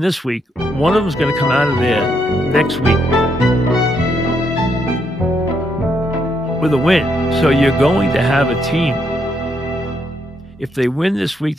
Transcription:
0.58 tuba E1, double bass section E1, cello section E2, harp E2, clarinet G4, violin section G5
0.77 harp B3
0.87 viola section B3 G4, clarinet A4, violin section E5 A5 B5
0.96 harp E4
1.16 double bass section B1, tuba B1, cello section B2, harp G4, clarinet B4, violin section B5
1.34 harp B4
1.43 viola section B3 G4, violin section E5 B5
1.52 harp E4
1.71 double bass section F#1, tuba F#1, harp F#2, cello section F#2, clarinet F#4, violin section F#5
1.90 harp B3
2.00 viola section B3 A4, violin section D#5 B5
2.09 harp D#4
2.27 tuba F#1, double bass section F#1, cello section F#2, harp A4
2.46 harp B4
2.55 viola section B3 A4, violin section D#5 B5
2.65 harp D#4
2.83 double bass section E1, tuba E1, harp E2, cello section E2, clarinet G4, violin section G5
3.02 harp B3
3.11 viola section B3 G4, clarinet A4, violin section E5 A5 B5
3.21 harp E4 G4
3.40 tuba B1, double bass section B1, harp B2, cello section B2, clarinet B4, violin section B5
3.59 harp B3
3.68 viola section B3 A4, clarinet F#4, violin section D#5 F#5 B5
3.78 harp D#4 A4
3.98 tuba E1, double bass section E1, cello section E2, harp E3, clarinet E4, violin section E5
4.18 harp E4
4.27 viola section B3 G4, violin section E5 B5
4.38 harp G4
4.56 tuba B1, double bass section B1, cello section B2, harp B4, violin section A5
4.77 harp E5
4.88 viola section B3 G4, violin section G5
4.98 harp G4
5.18 double bass section E1, cello section E2, harp E3, bassoon F#3
5.39 harp E4
5.49 bassoon G3, viola section B3, violin section E4 E5
5.59 harp E4 B4
5.81 double bass section E1, cello section E2, harp E3, bassoon A3
6.03 harp E4
6.14 viola section C4, violin section E4 E5
6.24 harp E4 A4
6.46 double bass section E1, cello section E2, harp E3, bassoon E3, viola section B3, violin section G4 E5
6.53 harp B3
6.60 harp E4
6.68 harp G4
6.75 harp E5

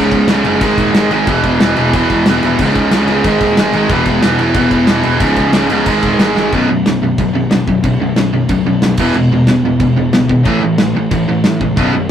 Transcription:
Already playing: overdriven electric guitar C#2 G#2 C#3
0.11 picked electric bass C#1, kick, crash
0.27 picked electric bass C#1, overdriven electric guitar C#2 G#2 C#3, snare, crash
0.44 picked electric bass F#1, overdriven electric guitar C#2 G#2 C#3, crash
0.60 picked electric bass G#1, overdriven electric guitar G#2 D#3 G#3, kick, crash
0.78 picked electric bass D#1, kick, crash
0.93 picked electric bass G#1, overdriven electric guitar G#2 D#3 G#3, snare, crash
1.09 picked electric bass G#1, overdriven electric guitar G#2 D#3 G#3, crash
1.27 picked electric bass E1, overdriven electric guitar E2 B2 E3, kick, crash
1.44 picked electric bass E1, kick, crash
1.60 picked electric bass E1, overdriven electric guitar E2 B2 E3, snare, crash
1.77 picked electric bass E1, overdriven electric guitar E2 B2 E3, crash
1.93 picked electric bass E1, overdriven electric guitar E2 B2 E3, kick, crash
2.10 picked electric bass E1, kick, crash
2.26 picked electric bass E1, overdriven electric guitar E2 B2 E3, snare, crash
2.43 picked electric bass D#1, overdriven electric guitar E2 B2 E3, crash
2.59 picked electric bass C#1, overdriven electric guitar C#2 G#2 C#3, kick, crash
2.75 picked electric bass C#1, kick, crash
2.91 picked electric bass C#1, overdriven electric guitar C#2 G#2 C#3, snare, crash
3.08 picked electric bass C#1, overdriven electric guitar C#2 G#2 C#3, crash
3.24 picked electric bass G#1, overdriven electric guitar G#2 D#3 G#3, kick, crash
3.41 picked electric bass D#1, kick, crash
3.56 picked electric bass G#1, overdriven electric guitar G#2 D#3 G#3, snare, crash
3.73 picked electric bass G#1, overdriven electric guitar G#2 D#3 G#3, crash
3.89 picked electric bass E1, overdriven electric guitar E2 B2 E3, kick, crash
4.06 picked electric bass E1, kick, crash
4.22 picked electric bass E1, overdriven electric guitar E2 B2 E3, snare, crash
4.39 picked electric bass E1, overdriven electric guitar E2 B2 E3, crash
4.54 picked electric bass E1, overdriven electric guitar E2 B2 E3, kick, crash
4.71 picked electric bass E1, kick, crash
4.87 picked electric bass E1, overdriven electric guitar E2 B2 E3, snare, crash
5.03 picked electric bass E1, overdriven electric guitar E2 B2 E3, crash
5.20 picked electric bass C#1, overdriven electric guitar C#2 G#2 C#3, kick, crash
5.36 picked electric bass C#1, kick, crash
5.53 picked electric bass C#1, overdriven electric guitar C#2 G#2 C#3, snare, crash
5.69 picked electric bass C#1, overdriven electric guitar C#2 G#2 C#3, crash
5.86 picked electric bass G#1, overdriven electric guitar G#2 D#3 G#3, kick, crash
6.03 picked electric bass D#1, kick, crash
6.18 picked electric bass G#1, overdriven electric guitar G#2 D#3 G#3, snare, crash
6.36 picked electric bass G#1, overdriven electric guitar G#2 D#3 G#3, snare
6.52 picked electric bass B0, overdriven electric guitar B1 F#2 B2, kick, crash
6.69 picked electric bass B0, overdriven electric guitar B1 F#2
6.85 picked electric bass B0, overdriven electric guitar B1 F#2, snare, crash
7.01 picked electric bass B0, overdriven electric guitar B1 F#2
7.18 picked electric bass B0, overdriven electric guitar B1 F#2, kick, crash
7.34 picked electric bass B0, overdriven electric guitar B1 F#2
7.50 picked electric bass G#1, overdriven electric guitar B1 F#2, snare, crash
7.67 picked electric bass B0, overdriven electric guitar B1 F#2, kick
7.83 picked electric bass B0, overdriven electric guitar B1 F#2, kick, crash
7.99 picked electric bass B0, overdriven electric guitar B1 F#2
8.16 picked electric bass B0, overdriven electric guitar B1 F#2, snare, crash
8.33 overdriven electric guitar B1 F#2
8.49 picked electric bass B0, overdriven electric guitar B1 F#2, kick, crash
8.65 picked electric bass B0, overdriven electric guitar B1 F#2
8.81 picked electric bass B1, overdriven electric guitar B1 F#2, snare, crash
8.97 picked electric bass E1, overdriven electric guitar E2 B2 E3, kick, crash
9.14 picked electric bass E1, overdriven electric guitar E2 B2, crash
9.30 picked electric bass E1, overdriven electric guitar E2 B2
9.46 picked electric bass E1, overdriven electric guitar E2 B2, snare, crash
9.63 picked electric bass E1, overdriven electric guitar E2 B2
9.80 picked electric bass E1, overdriven electric guitar E2 B2, kick, crash
9.96 picked electric bass E1, overdriven electric guitar E2 B2
10.12 picked electric bass C#1, overdriven electric guitar E2 B2, snare, crash
10.28 picked electric bass G#1, overdriven electric guitar E2 B2, kick
10.43 picked electric bass A1, overdriven electric guitar A2 E3 A3, kick, crash
10.62 picked electric bass A1, overdriven electric guitar A2 E3
10.78 picked electric bass A1, overdriven electric guitar A2 E3, snare, crash
10.94 overdriven electric guitar A2 E3
11.11 picked electric bass A1, overdriven electric guitar A2 E3, kick, crash
11.28 picked electric bass A1, overdriven electric guitar A2 E3
11.44 picked electric bass A2, overdriven electric guitar A2 E3, snare, crash
11.60 picked electric bass C#2, overdriven electric guitar A2 E3, kick
11.76 picked electric bass B0, overdriven electric guitar B1 F#2 B2, kick, crash
11.93 picked electric bass B0, overdriven electric guitar B1 F#2

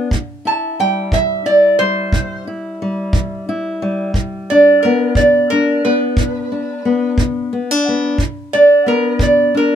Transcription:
0.11 steel-string acoustic guitar C3, kick
0.45 steel-string acoustic guitar E4, resonator guitar played with a steel bar A5
0.80 steel-string acoustic guitar G3, resonator guitar played with a steel bar G5
1.12 steel-string acoustic guitar E3, resonator guitar played with a steel bar E5, kick
1.46 steel-string acoustic guitar E4, resonator guitar played with a steel bar D5
1.79 steel-string acoustic guitar G3, resonator guitar played with a steel bar C5
2.12 steel-string acoustic guitar C3, kick
2.47 steel-string acoustic guitar E4
2.82 steel-string acoustic guitar G3
3.13 steel-string acoustic guitar E3, kick
3.49 steel-string acoustic guitar E4
3.82 steel-string acoustic guitar G3
4.14 steel-string acoustic guitar G2, kick
4.50 steel-string acoustic guitar D4, resonator guitar played with a steel bar D5
4.83 steel-string acoustic guitar B3, resonator guitar played with a steel bar A#4
5.15 steel-string acoustic guitar D3, resonator guitar played with a steel bar D5, kick
5.50 steel-string acoustic guitar D4, resonator guitar played with a steel bar A#4
5.85 steel-string acoustic guitar B3, resonator guitar played with a steel bar B4
6.17 steel-string acoustic guitar G2, kick
6.52 steel-string acoustic guitar D4
6.85 steel-string acoustic guitar B3
7.18 steel-string acoustic guitar D3, kick
7.53 steel-string acoustic guitar B3
7.71 steel-string acoustic guitar D4
7.88 steel-string acoustic guitar B3
8.18 steel-string acoustic guitar G2, kick
8.53 steel-string acoustic guitar D4, resonator guitar played with a steel bar D5
8.86 steel-string acoustic guitar B3, resonator guitar played with a steel bar A#4
9.19 steel-string acoustic guitar D3, resonator guitar played with a steel bar D5, kick
9.54 steel-string acoustic guitar D4, resonator guitar played with a steel bar A#4

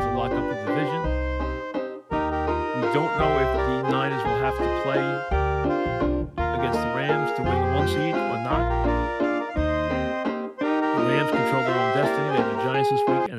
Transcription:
Already playing: upright bass G1, hollow-body jazz guitar G4, accordion D5
0.15 accordion C5
0.31 five-string banjo D4 F4 G4 B4, accordion B4
0.50 accordion D5
0.67 five-string banjo D4 F4 G4 B4, hollow-body jazz guitar G4, accordion C5
0.88 accordion B4
1.03 upright bass C2, hollow-body jazz guitar D#4, accordion C5
1.40 five-string banjo C4 D#4 G4 C5
1.74 five-string banjo C4 D#4 G4 C5
2.11 upright bass D#2, hollow-body jazz guitar D#4, accordion G4 A#4
2.31 accordion G4 A#4
2.46 five-string banjo D#4 F4 G4 A#4, accordion A#4 D#5
2.82 five-string banjo D#4 F4 G4 A#4, accordion A#4 F5
3.19 upright bass C2, hollow-body jazz guitar G4, accordion C5 E5
3.53 five-string banjo C4 E4 G4 A#4
3.57 accordion A#4 D5
3.83 accordion G#4 C5
3.88 five-string banjo C4 E4 G4 A#4, accordion G4 A#4
4.09 accordion G4 A#4
4.25 upright bass C2, hollow-body jazz guitar G#4, accordion G#4 C5
4.43 accordion G#4 C5
4.59 five-string banjo C4 D#4 F4 G#4, accordion C5 D#5
4.94 five-string banjo C4 D#4 F4 G#4, accordion C5 F5
5.31 upright bass D2, hollow-body jazz guitar G4, accordion A#4 D5
5.64 five-string banjo C4 D4 F4 A#4
5.69 accordion F4 C5
5.86 upright bass A#1
6.00 upright bass C2, five-string banjo C4 D4 F4 A#4
6.21 upright bass D2
6.38 upright bass D#2, hollow-body jazz guitar F4, accordion F4 A#4
6.58 accordion G4 A#4
6.73 five-string banjo A#3 D#4 F4 A#4, accordion A#4 D#5
7.03 accordion G5
7.08 five-string banjo A#3 D#4 F4 A#4, hollow-body jazz guitar G#4, accordion A#4 F5
7.44 upright bass F2, hollow-body jazz guitar G4, accordion G#4 C5
7.62 accordion G#4 C5
7.79 five-string banjo G#3 C4 F4 G4, accordion C5 G5
8.13 five-string banjo G#3 C4 F4 G4, accordion F5 G#5
8.21 hollow-body jazz guitar F4
8.50 upright bass A#1, hollow-body jazz guitar F4, accordion F4 A#4
8.69 accordion G4 A#4
8.84 five-string banjo A#3 D4 F4 G#4, accordion A#4 D5
9.20 five-string banjo A#3 D4 F4 G#4, accordion D5 F5
9.26 hollow-body jazz guitar D#4
9.40 accordion A#4 D5
9.48 accordion F5
9.56 upright bass D#2, hollow-body jazz guitar D#4, accordion C5 D#5
9.90 five-string banjo A#3 C4 D#4 G4, hollow-body jazz guitar C4
10.25 five-string banjo A#3 C4 D#4 G4
10.58 hollow-body jazz guitar D#4, accordion C5
10.62 accordion G4 A#4
10.81 accordion G4 A#4
10.97 five-string banjo A#3 D#4 F4 G4 A#4, accordion A#4 D#5
11.30 five-string banjo A#3 D#4 F4 G4 A#4, hollow-body jazz guitar D4, accordion F5
11.35 accordion A#4
11.65 hollow-body jazz guitar G4, accordion C5 E5
12.02 five-string banjo A#3 C4 E4 G4 A#4, accordion A#4 D5
12.28 accordion G#4 C5
12.37 five-string banjo A#3 C4 E4 G4 A#4, accordion G4 A#4
12.55 accordion G4 A#4
12.74 hollow-body jazz guitar G#4
13.07 five-string banjo C4 D#4 F4 G#4 C5, accordion G#4
13.11 accordion F4
13.18 accordion G#4 C5

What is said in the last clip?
to lock up the division. We don't know if the Niners will have to play against the Rams to win the one seed or not. The Rams control their own destiny. They have the Giants this week and